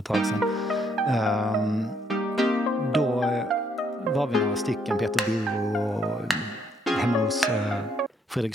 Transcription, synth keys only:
0.13 G3 A#3 D#4 G4
2.10 G3 A#3 D#4 G4
2.38 A#3 C4 D#4 G4
4.34 G#3 C4 F4 G4
6.86 C4 C#4 F4 G#4

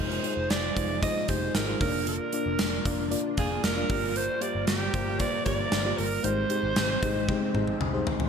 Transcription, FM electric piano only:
Already playing: G#3 D#4 F4
0.00 C5
0.23 G#3 D#4 F4 C5
0.75 G#3 D#4 F4 C5
1.02 G#3 D#4 F4 C5
1.28 G#3 D#4 F4 G4
1.67 G#3 D#4 F4 C5
1.81 A#3 D4 F4 C#5
1.88 D5
2.33 A#3 D4 F4 D5
2.85 A#3 D4 F4 D5
3.10 A#3 D4 F4 D5
3.37 A#3 D4 F4 F5
3.76 A#3 D4 F4 D5
3.89 G2 A#3 F4 G4 D5
4.41 A#3 F4 G4 C5
4.49 D5
4.93 A#3 F4 G4 C5
5.19 A#3 F4 G4 C5
5.46 A#3 F4 G4 D5
5.85 A#3 F4 G4 D5
6.24 G#2 G#3 D#4 G4 C5
6.49 G#3 D#4 G4 C5
7.02 G#3 D#4 G4 C5 D#5
7.28 G#3 D#4 G4 C5 G5
7.54 G#3 D#4 G4 C5
7.81 G#5
7.93 G#3 D#4 G4 C5
8.07 A#5

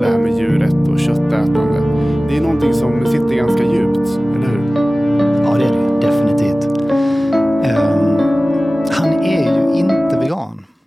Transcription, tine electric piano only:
0.05 A#3 A#4
0.49 D3 F3 D4
1.55 A3 A4
2.62 A#3 A#4
3.05 A#3 A#4
3.48 G3 A#3 D4 A#4
4.76 D4 D5
5.20 G3 A#3 D4 D5
5.62 A#3 A#4
6.04 D4 D5
6.90 C#4 C#5
7.33 A3 E4 E5
7.76 D4 D5
8.19 C#4 C#5
9.04 E4 E5
9.46 C#4 C#5
9.89 E4 E5

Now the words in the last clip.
det här med djurrätt och köttätande? Det är någonting som sitter ganska djupt, eller hur? Ja, det är det ju. Definitivt. Ehm, han är ju inte vegan.